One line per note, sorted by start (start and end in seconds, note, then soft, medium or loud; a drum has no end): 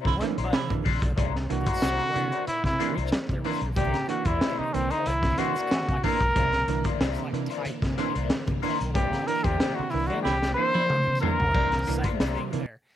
0.05 0.19 C2 loud
0.05 0.16 E4 loud
0.05 kick loud
0.05 snare soft
0.21 0.37 E3 loud
0.21 0.37 A#3 medium
0.21 0.37 D4 loud
0.21 muted clean electric guitar stroke soft
0.21 snare soft
0.21 closed hi-hat medium
0.38 0.51 A#1 medium
0.38 0.51 A#3 medium
0.38 0.51 D4 medium
0.38 0.51 E4 medium
0.38 0.51 C5 medium
0.38 closed hi-hat medium
0.53 0.69 C3 medium
0.53 0.74 E4 medium
0.53 muted clean electric guitar stroke soft
0.53 snare loud
0.70 0.84 A#1 medium
0.70 0.84 E3 medium
0.70 0.84 A#3 medium
0.70 0.84 D4 medium
0.70 kick medium
0.70 closed hi-hat soft
0.84 1.01 A#1 medium
0.84 0.99 A#3 medium
0.84 0.93 A#3 soft
0.84 1.00 D4 medium
0.84 0.93 D4 soft
0.84 1.00 E4 medium
0.84 1.00 C5 medium
0.84 kick medium
0.84 open hi-hat medium
1.02 1.16 B1 medium
1.02 muted clean electric guitar stroke soft
1.02 kick loud
1.02 closed hi-hat medium
1.16 1.46 C2 loud
1.16 1.33 C3 medium
1.16 12.66 D3 medium
1.16 12.66 E3 medium
1.16 1.35 A#3 medium
1.16 12.66 A#3 medium
1.16 1.34 D4 medium
1.16 1.33 E4 medium
1.16 1.33 C5 medium
1.16 kick loud
1.16 closed hi-hat medium
1.34 1.41 A#3 soft
1.34 1.41 D4 soft
1.34 muted clean electric guitar stroke soft
1.34 snare soft
1.49 1.66 C2 loud
1.49 1.65 E3 medium
1.49 1.66 A#3 medium
1.49 1.66 D4 medium
1.49 2.44 F#4 loud
1.49 muted clean electric guitar stroke soft
1.49 closed hi-hat medium
1.66 1.80 A#3 medium
1.66 1.80 D4 medium
1.66 1.80 E4 medium
1.66 1.80 C5 medium
1.66 kick medium
1.66 closed hi-hat medium
1.82 1.98 C2 loud
1.82 2.01 A#3 medium
1.82 1.90 A#3 soft
1.82 2.01 D4 medium
1.82 1.90 D4 soft
1.82 2.01 E4 medium
1.82 2.01 C5 medium
1.82 snare loud
1.82 closed hi-hat medium
1.99 2.14 C3 medium
1.99 closed hi-hat soft
2.14 2.30 C3 medium
2.14 2.31 E3 medium
2.14 2.31 A#3 medium
2.14 2.31 D4 medium
2.14 muted clean electric guitar stroke soft
2.14 closed hi-hat medium
2.31 2.45 A#3 medium
2.31 2.45 D4 soft
2.31 2.45 E4 medium
2.31 2.45 C5 medium
2.31 closed hi-hat soft
2.46 2.63 E4 medium
2.46 muted clean electric guitar stroke soft
2.46 muted fingered electric bass stroke soft
2.46 closed hi-hat medium
2.64 2.78 C3 loud
2.64 2.95 E4 medium
2.64 muted clean electric guitar stroke soft
2.64 kick medium
2.64 snare soft
2.64 closed hi-hat soft
2.79 2.95 E3 medium
2.79 2.94 A#3 medium
2.79 2.95 A#3 medium
2.79 2.94 D4 medium
2.79 2.96 D4 loud
2.79 2.94 E4 medium
2.79 2.94 C5 medium
2.79 snare soft
2.79 closed hi-hat medium
2.96 3.11 C2 medium
2.96 3.10 A#3 soft
2.96 3.09 D4 medium
2.96 3.09 E4 medium
2.96 3.09 C5 medium
2.96 closed hi-hat soft
3.12 snare loud
3.12 closed hi-hat loud
3.29 3.43 C3 medium
3.29 muted clean electric guitar stroke soft
3.29 kick medium
3.29 closed hi-hat soft
3.44 3.60 E3 medium
3.44 3.63 A#3 medium
3.44 3.60 A#3 medium
3.44 3.60 D4 medium
3.44 3.61 D4 medium
3.44 3.61 E4 medium
3.44 3.60 C5 medium
3.44 open hi-hat medium
3.61 3.76 B1 medium
3.61 muted clean electric guitar stroke soft
3.61 closed hi-hat soft
3.76 3.92 C2 loud
3.76 3.92 C3 medium
3.76 3.95 A#3 medium
3.76 3.95 D4 medium
3.76 3.94 E4 medium
3.76 4.07 G4 medium
3.76 3.93 C5 medium
3.76 kick loud
3.76 closed hi-hat medium
3.94 4.00 A#3 soft
3.94 4.00 D4 medium
3.94 muted clean electric guitar stroke soft
3.94 snare soft
3.94 closed hi-hat soft
4.08 4.24 E3 medium
4.08 4.24 A#3 medium
4.08 4.25 D4 medium
4.08 4.27 F#4 medium
4.08 muted clean electric guitar stroke soft
4.08 closed hi-hat medium
4.25 4.39 E2 medium
4.25 4.40 A#3 medium
4.25 4.40 D4 medium
4.25 4.60 E4 medium
4.25 4.40 E4 medium
4.25 4.40 C5 medium
4.25 kick medium
4.25 closed hi-hat medium
4.41 4.49 A#3 soft
4.41 4.63 A#3 medium
4.41 4.49 D4 soft
4.41 4.63 D4 medium
4.41 4.63 E4 medium
4.41 4.63 C5 medium
4.41 snare loud
4.41 closed hi-hat medium
4.58 4.73 C3 soft
4.58 4.75 D#4 medium
4.58 muted fingered electric bass stroke soft
4.73 4.90 C2 loud
4.73 4.89 E3 medium
4.73 4.89 A#3 medium
4.73 4.92 C4 medium
4.73 4.90 D4 medium
4.73 muted clean electric guitar stroke soft
4.73 closed hi-hat medium
4.90 5.05 A#3 medium
4.90 5.04 D4 medium
4.90 5.08 D#4 medium
4.90 5.04 E4 medium
4.90 5.04 C5 medium
4.90 closed hi-hat soft
5.06 5.35 C2 medium
5.06 5.40 E4 medium
5.06 muted clean electric guitar stroke soft
5.06 closed hi-hat medium
5.23 muted clean electric guitar stroke soft
5.23 kick medium
5.23 snare soft
5.23 closed hi-hat soft
5.38 5.54 E3 loud
5.38 5.53 A#3 medium
5.38 5.54 A#3 medium
5.38 5.53 D4 medium
5.38 5.54 D4 loud
5.38 5.53 E4 medium
5.38 6.03 F#4 loud
5.38 5.54 C5 medium
5.38 snare soft
5.38 closed hi-hat medium
5.56 5.69 A#3 medium
5.56 5.69 D4 medium
5.56 5.69 E4 medium
5.56 5.69 C5 medium
5.56 closed hi-hat soft
5.71 snare loud
5.71 closed hi-hat medium
5.89 6.02 C3 loud
5.89 muted clean electric guitar stroke soft
5.89 kick loud
5.89 closed hi-hat soft
6.03 6.19 E3 medium
6.03 6.22 A#3 medium
6.03 6.19 A#3 medium
6.03 6.21 D4 medium
6.03 6.19 D4 medium
6.03 6.20 E4 medium
6.03 6.97 A#4 loud
6.03 6.20 C5 medium
6.03 kick medium
6.03 open hi-hat medium
6.21 6.34 B1 medium
6.21 muted clean electric guitar stroke soft
6.21 kick medium
6.21 closed hi-hat soft
6.35 6.64 C2 loud
6.35 6.52 C3 medium
6.35 6.54 A#3 medium
6.35 6.53 D4 medium
6.35 6.52 E4 medium
6.35 6.52 C5 medium
6.35 kick loud
6.35 closed hi-hat medium
6.53 6.60 A#3 soft
6.53 6.60 D4 soft
6.53 muted clean electric guitar stroke medium
6.53 snare soft
6.53 closed hi-hat soft
6.68 6.83 C2 loud
6.68 6.84 E3 medium
6.68 6.84 A#3 medium
6.68 6.84 D4 medium
6.68 muted clean electric guitar stroke soft
6.68 closed hi-hat medium
6.84 6.99 A#3 medium
6.84 6.99 D4 medium
6.84 6.99 E4 medium
6.84 6.99 C5 medium
6.84 kick medium
6.84 closed hi-hat medium
7.00 7.16 C2 loud
7.00 7.19 A#3 medium
7.00 7.08 A#3 soft
7.00 7.08 D4 soft
7.00 7.19 D4 medium
7.00 7.20 E4 medium
7.00 7.20 C5 medium
7.00 snare loud
7.00 closed hi-hat medium
7.18 7.32 C3 medium
7.18 closed hi-hat soft
7.33 7.48 C3 medium
7.33 7.49 E3 medium
7.33 7.49 A#3 medium
7.33 7.49 D4 medium
7.33 muted clean electric guitar stroke soft
7.33 closed hi-hat medium
7.50 7.64 A#3 medium
7.50 7.64 D4 medium
7.50 7.64 E4 medium
7.50 7.63 C5 medium
7.50 closed hi-hat soft
7.65 muted clean electric guitar stroke soft
7.65 muted fingered electric bass stroke soft
7.65 closed hi-hat medium
7.82 7.96 C3 loud
7.82 muted clean electric guitar stroke soft
7.82 kick medium
7.82 snare soft
7.82 closed hi-hat soft
7.98 8.14 E3 medium
7.98 8.12 A#3 medium
7.98 8.14 A#3 medium
7.98 8.13 D4 medium
7.98 8.14 D4 loud
7.98 8.13 E4 medium
7.98 8.13 C5 medium
7.98 snare soft
7.98 closed hi-hat medium
8.15 8.29 C2 medium
8.15 8.29 A#3 medium
8.15 8.28 D4 medium
8.15 8.28 E4 medium
8.15 8.28 C5 medium
8.15 closed hi-hat soft
8.30 snare loud
8.30 closed hi-hat medium
8.47 8.61 C3 medium
8.47 muted clean electric guitar stroke soft
8.47 kick medium
8.47 closed hi-hat soft
8.62 8.79 E3 medium
8.62 8.81 A#3 medium
8.62 8.79 A#3 medium
8.62 8.79 D4 medium
8.62 8.79 D4 loud
8.62 8.78 E4 medium
8.62 8.78 C5 loud
8.62 open hi-hat medium
8.79 8.95 B1 medium
8.79 muted clean electric guitar stroke soft
8.79 closed hi-hat soft
8.94 9.10 C2 loud
8.94 9.11 C3 medium
8.94 9.16 A#3 medium
8.94 9.11 D4 medium
8.94 9.11 E4 medium
8.94 9.28 G4 medium
8.94 9.11 C5 medium
8.94 kick loud
8.94 closed hi-hat medium
9.12 9.19 A#3 soft
9.12 9.19 D4 soft
9.12 muted clean electric guitar stroke soft
9.12 snare soft
9.12 closed hi-hat soft
9.27 9.43 E3 medium
9.27 9.43 A#3 medium
9.27 9.43 D4 medium
9.27 9.45 A#4 medium
9.27 muted clean electric guitar stroke soft
9.27 closed hi-hat medium
9.44 9.58 E2 medium
9.44 9.58 A#3 medium
9.44 9.57 D4 medium
9.44 9.57 E4 medium
9.44 9.77 G4 medium
9.44 9.57 C5 medium
9.44 kick loud
9.44 closed hi-hat medium
9.60 9.78 A#3 medium
9.60 9.67 A#3 soft
9.60 9.78 D4 medium
9.60 9.68 D4 soft
9.60 9.79 E4 medium
9.60 9.79 C5 loud
9.60 snare loud
9.60 closed hi-hat medium
9.75 9.91 C3 medium
9.75 9.92 F#4 medium
9.75 muted fingered electric bass stroke soft
9.90 10.08 C2 medium
9.90 10.09 E3 medium
9.90 10.09 A#3 medium
9.90 10.09 D4 medium
9.90 10.08 E4 medium
9.90 muted clean electric guitar stroke soft
9.90 open hi-hat soft
10.07 10.23 D4 medium
10.07 10.23 E4 medium
10.07 10.22 F#4 medium
10.07 10.23 C5 medium
10.07 closed hi-hat soft
10.11 10.23 A#3 medium
10.22 10.54 C2 medium
10.22 10.36 E4 medium
10.22 10.54 G4 medium
10.22 muted clean electric guitar stroke soft
10.22 snare medium
10.41 muted clean electric guitar stroke soft
10.41 snare medium
10.54 10.73 E3 loud
10.54 10.71 A#3 medium
10.54 10.73 A#3 medium
10.54 10.72 D4 medium
10.54 10.72 E4 medium
10.54 11.17 C5 loud
10.54 10.72 C5 medium
10.59 10.74 D4 medium
10.73 10.87 A#3 medium
10.73 10.87 D4 medium
10.73 10.84 E4 medium
10.73 10.87 E4 medium
10.73 10.87 C5 medium
10.73 high tom medium
10.90 mid tom medium
11.07 11.21 C3 loud
11.07 muted clean electric guitar stroke soft
11.20 11.38 E3 medium
11.20 11.40 A#3 medium
11.20 11.38 A#3 medium
11.20 11.38 D4 medium
11.20 11.38 E4 medium
11.20 12.15 A#4 loud
11.20 11.38 C5 medium
11.20 floor tom loud
11.39 11.53 B1 medium
11.39 muted clean electric guitar stroke soft
11.39 floor tom medium
11.54 11.83 C2 loud
11.54 11.71 C3 medium
11.54 11.73 A#3 medium
11.54 11.72 D4 medium
11.54 11.71 E4 medium
11.54 11.70 C5 medium
11.54 kick loud
11.54 splash medium
11.72 11.79 A#3 soft
11.72 11.79 D4 soft
11.72 muted clean electric guitar stroke medium
11.72 snare soft
11.72 closed hi-hat soft
11.87 12.03 C2 loud
11.87 12.03 E3 medium
11.87 12.03 A#3 medium
11.87 12.04 D4 medium
11.87 muted clean electric guitar stroke soft
11.87 closed hi-hat medium
12.04 12.18 A#3 medium
12.04 12.18 D4 medium
12.04 12.17 E4 medium
12.04 12.17 C5 medium
12.04 kick loud
12.04 closed hi-hat medium
12.19 12.35 C2 medium
12.19 12.38 A#3 medium
12.19 12.28 A#3 soft
12.19 12.38 D4 medium
12.19 12.28 D4 soft
12.19 12.38 E4 medium
12.19 12.38 C5 medium
12.19 snare loud
12.19 closed hi-hat medium
12.36 12.51 C3 medium
12.36 closed hi-hat soft
12.52 12.66 C3 medium
12.52 12.66 E3 medium
12.52 12.66 A#3 medium
12.52 12.66 D4 medium
12.52 muted clean electric guitar stroke soft
12.52 closed hi-hat medium